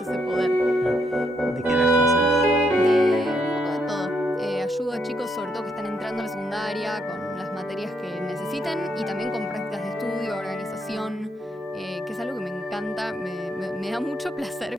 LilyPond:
<<
  \new Staff \with { instrumentName = "Flute" } { \time 3/4 \key d \major \tempo 4 = 111 fis''2~ fis''8 r8 | b''4. gis''8 fis''8. e''16 | e''4 d''4 r4 | fis''8 b''8 a''8. g''16 fis''8. fis''16 |
d''2~ d''8 r8 | fis''8 b''8 a''8. g''16 fis''8. fis''16 | e''2~ e''8 r8 | d''2.~ |
d''2. | }
  \new Staff \with { instrumentName = "Oboe" } { \time 3/4 \key d \major fis''8 fis''8 fis''8 fis''8 fis''8 fis''8 | g''4 gis''4 g''4 | fis''4 fis''4. r8 | b'4 a'4 b'4 |
bes'4 a'4 g'4~ | g'4 fis'2 | g'4 a'4 g'8 r8 | d''2.~ |
d''2. | }
  \new Staff \with { instrumentName = "Clarinet" } { \time 3/4 \key d \major fis'2~ fis'8 r8 | b'4. gis'8 fis'8. e'16 | e'4 d'4 r4 | fis'8 a'8 fis'8 a'8 fis'8 a'8 |
g'8 bes'8 g'8 bes'8 g'8 bes'8 | fis'8 a'8 fis'8 a'8 fis'8 a'8 | g'8 a'8 g'8 a'8 g'8 a'8 | a'2.~ |
a'2. | }
  \new Staff \with { instrumentName = "French horn" } { \time 3/4 \key d \major b8 b8 b8 b8 b8 b8 | b4 d'4 cis'4 | d'4 d'8 fis'8 b'4 | a8 d'8 a8 d'8 a8 d'8 |
g8 bes8 g8 bes8 g8 bes8 | fis8 a8 fis8 a8 fis8 a8 | g8 a8 g8 a8 g8 a8 | fis'2.~ |
fis'2. | }
  \new Staff \with { instrumentName = "Bassoon" } { \clef bass \time 3/4 \key d \major d,8 d,8 d,8 d,8 d,8 d,8 | e,2 a,4 | d2~ d8 r8 | d2.~ |
d2. | d2.~ | d2~ d8 r8 | d2.~ |
d2. | }
>>